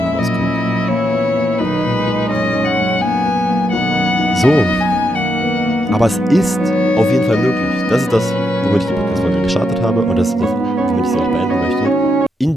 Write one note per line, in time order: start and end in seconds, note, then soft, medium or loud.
0.00 1.55 A#1 medium
0.00 0.19 G#3 soft
0.00 0.89 A#3 soft
0.00 0.31 C#4 soft
0.00 1.61 E4 medium
0.00 0.20 E5 medium
0.17 0.56 A#2 soft
0.17 0.53 F#3 medium
0.17 0.90 D#5 medium
0.41 0.79 C#4 soft
0.54 0.90 F#3 medium
0.64 1.02 A#2 soft
0.88 1.62 E3 medium
0.88 1.26 A#3 soft
0.88 1.60 C#5 medium
1.12 1.35 B3 soft
1.36 1.59 A#3 soft
1.58 3.69 B1 medium
1.58 1.94 D#3 medium
1.58 2.33 D#4 medium
1.58 2.30 B4 medium
1.83 2.21 A#2 soft
1.95 3.04 G#3 medium
2.07 2.45 D#4 soft
2.31 2.70 F#2 soft
2.31 3.02 C#4 medium
2.31 2.66 D#5 medium
2.54 2.92 D#4 soft
2.64 3.03 F#5 medium
2.79 3.16 F#2 soft
3.01 3.74 F#3 medium
3.01 3.40 A#3 soft
3.01 3.72 B3 medium
3.01 3.71 G#5 medium
3.26 3.49 B3 soft
3.49 3.87 A#3 soft
3.71 5.85 B1 medium
3.71 4.10 D#3 medium
3.71 5.18 B3 medium
3.71 4.45 F#5 medium
3.96 4.34 F#2 soft
4.09 4.43 E3 medium
4.19 4.58 D#4 medium
4.43 4.82 F#2 soft
4.43 5.14 F#3 medium
4.43 4.82 D#5 medium
4.68 5.07 D#4 soft
4.81 5.16 G#5 medium
4.92 5.31 F#2 soft
5.15 5.86 D#3 medium
5.15 5.88 A#3 medium
5.15 5.56 A#3 medium
5.15 5.88 F#5 medium
5.42 5.65 B3 soft
5.66 5.89 A#3 soft
5.89 8.07 G#2 medium
5.89 7.30 F#3 medium
5.89 7.30 B3 medium
6.12 6.50 B3 soft
6.35 6.74 D#4 medium
6.60 6.99 D#3 soft
6.60 7.35 C#5 medium
6.85 7.24 D#4 soft
7.08 7.49 D#3 soft
7.32 8.08 F#3 soft
7.32 7.75 B3 soft
7.32 8.11 B3 soft
7.32 8.10 D#5 medium
7.61 7.86 C#4 soft
7.85 8.11 B3 soft
8.10 10.38 A#2 soft
8.10 8.87 F#3 soft
8.10 8.88 C#4 soft
8.10 8.89 B4 medium
8.38 8.61 C#4 soft
8.63 9.04 C#4 soft
8.88 9.30 F#3 soft
8.88 9.26 G#3 medium
8.88 10.18 C#4 soft
8.88 10.03 A#4 soft
9.15 9.56 C#4 soft
9.25 9.61 F#3 soft
9.41 9.81 F#3 soft
9.62 10.40 A#3 medium
9.66 10.07 A#3 soft
9.91 10.17 B3 soft
10.16 10.41 A#3 soft
10.39 12.27 G#2 medium
10.39 11.86 B3 medium
10.39 10.50 C#5 medium
10.60 10.89 D#4 soft
10.77 11.08 C#4 soft
10.77 10.85 C#5 soft
10.97 11.26 F#4 soft
11.13 11.43 D#3 soft
11.13 11.52 B4 soft
11.13 11.21 C#5 soft
11.32 11.61 D#4 soft
11.50 11.79 C#4 soft
11.50 11.58 C#5 soft
11.50 11.88 D#5 medium
11.67 11.97 F#4 soft
11.84 12.15 D#3 soft
11.84 12.27 C#4 medium
11.84 11.92 C#5 soft
11.84 12.27 C#5 medium
12.03 12.27 D#4 soft
12.21 12.27 C#4 soft
12.21 12.27 C#5 soft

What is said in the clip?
herauskommt. So, aber es ist auf jeden Fall möglich. Das ist das, womit ich die Podcast-Folge gestartet habe und das ist das, womit ich sie auch beenden möchte, in